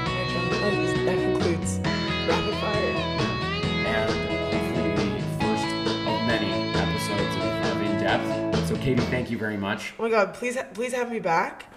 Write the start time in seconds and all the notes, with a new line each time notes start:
0.06 B1 B2 F#3 B3 D#4 F#4, kick, closed hi-hat
0.28 B1, closed hi-hat
0.39 closed hi-hat
0.50 B1, kick, snare, closed hi-hat
0.72 B1 B3 D#4 F#4, closed hi-hat
0.84 closed hi-hat
0.94 B1 B2 F#3 B3 D#4 F#4, kick, closed hi-hat
1.07 closed hi-hat
1.17 B1 B3 D#4 F#4, closed hi-hat
1.38 F#2 F#3 B3 D#4 F#4, kick, snare, closed hi-hat
1.62 F#2, kick, closed hi-hat
1.84 E1 E2 B2 F#3 G#3 B3 E4, kick, crash
2.07 E1 G#4, closed hi-hat
2.29 E1 G#4, snare, closed hi-hat
2.51 E1 F#3 G#3 B3 E4 F#4, closed hi-hat
2.72 E1 E2 B2 F#3 G#3 B3 E4, kick, closed hi-hat
2.94 E1 F#3 G#3 B3 E4, closed hi-hat
3.04 E4
3.18 B1 F#3 G#3 B3 E4 F#4, kick, snare, closed hi-hat
3.41 E1 G#4, closed hi-hat
3.62 E1 E2 B2 F#3 G#3 B3 E4, kick, closed hi-hat
3.84 E1 F#3 G#3 B3 E4, closed hi-hat
3.97 closed hi-hat
4.07 E1, snare, closed hi-hat
4.29 E1 F#3 G#3 B3 E4, closed hi-hat
4.41 closed hi-hat
4.51 E1 E2 B2 F#3 G#3 B3 E4, kick, closed hi-hat
4.63 closed hi-hat
4.74 E1 F#3 G#3 B3 E4, closed hi-hat
4.96 B1 F#3 G#3 B3 E4, kick, snare, closed hi-hat
5.19 G#1, snare, closed hi-hat
5.40 A1 A2 E3 A3 C#4 E4, kick, closed hi-hat
5.63 A1 E4, closed hi-hat
5.85 A1, snare, closed hi-hat
6.07 A1 A3 C#4 E4, closed hi-hat
6.29 A1 A2 E3 A3 C#4 E4, kick, closed hi-hat
6.51 A1 A3 C#4 E4, closed hi-hat
6.73 E2 E3 A3 C#4 E4, kick, snare, closed hi-hat
6.96 A1, closed hi-hat
7.17 A1 A2 E3 A3 C#4 E4, kick, closed hi-hat
7.40 A1 A3 C#4 E4, closed hi-hat
7.52 closed hi-hat
7.63 A1, kick, snare, closed hi-hat
7.85 A1 A3 C#4 E4, closed hi-hat
7.97 closed hi-hat
8.08 A1 A2 E3 A3 C#4 E4, kick, closed hi-hat
8.19 closed hi-hat
8.30 A1 A3 C#4 E4, closed hi-hat
8.52 E2 E3 A3 C#4 E4, kick, snare, closed hi-hat
8.75 A1, kick, closed hi-hat
8.96 E1 E2 B2 F#3 G#3 B3 E4, kick, snare, open hi-hat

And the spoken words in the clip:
All right, Jon. That, is, that concludes rapid fire. Yeah. And hopefully the first of many episodes of, of In Depth. So, Katie, thank you very much. Oh my God! Please, please have me back.